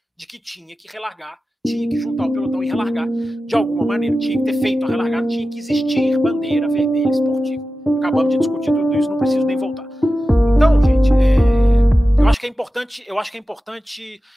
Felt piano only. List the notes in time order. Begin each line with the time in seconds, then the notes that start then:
1.65 A#3
1.91 D4
2.19 C4
2.45 C4
2.73 A#3
3.54 D4
3.81 A#3
4.08 D4
4.34 C4
4.62 C4
4.89 A#3
5.70 D4
5.96 C4
6.24 E4
6.50 D4
6.78 D4
7.05 C4
7.86 D4
8.13 C4
8.40 E4
8.67 D4
8.94 D4
9.21 C4
10.03 E4
10.29 A#3
10.56 D4
10.83 C4
11.10 C4
11.38 A#3
12.18 D4